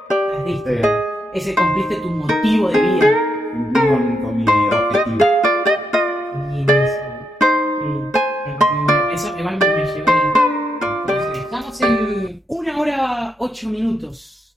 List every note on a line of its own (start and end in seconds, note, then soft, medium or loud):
0.10 0.78 G4 medium
0.10 0.83 D5 medium
0.83 1.51 G#4 medium
0.83 1.57 D#5 medium
1.57 2.24 D#4 medium
1.57 2.29 C5 medium
2.29 2.70 D#4 medium
2.29 2.74 A#4 medium
2.74 2.98 C4 medium
2.74 3.01 G#4 medium
3.01 3.69 D#4 medium
3.01 3.69 A#4 medium
3.75 4.42 C4 medium
3.75 4.48 G#4 medium
4.47 4.67 D#4 medium
4.47 4.70 C5 medium
4.71 4.91 F4 medium
4.71 4.94 D5 medium
4.94 5.00 G4 medium
4.94 5.01 D#5 medium
5.20 5.40 G#4 medium
5.20 5.43 F5 medium
5.43 5.64 F4 medium
5.43 5.66 D5 medium
5.65 5.73 G4 medium
5.65 5.73 D#5 medium
5.93 6.61 F4 medium
5.93 6.05 D#5 medium
6.05 6.68 D5 medium
6.68 7.35 G#4 medium
6.68 7.41 D#5 medium
7.41 8.09 D#4 medium
7.41 8.13 C5 medium
8.14 8.56 C5 medium
8.14 8.61 G#5 loud
8.61 8.84 D#5 medium
8.61 8.87 C6 medium
8.88 9.56 F4 medium
8.88 9.61 D5 medium
9.61 10.03 G4 medium
9.61 9.73 D5 medium
9.73 10.07 D#5 medium
10.07 10.31 D#4 medium
10.07 10.34 C5 medium
10.35 10.77 D4 medium
10.35 10.53 B4 medium
10.53 10.81 A#4 medium
10.81 11.05 F4 medium
10.81 11.08 D5 medium
11.08 11.76 G4 medium
11.08 11.76 D#5 medium
11.82 12.28 G4 medium
11.82 12.28 D5 medium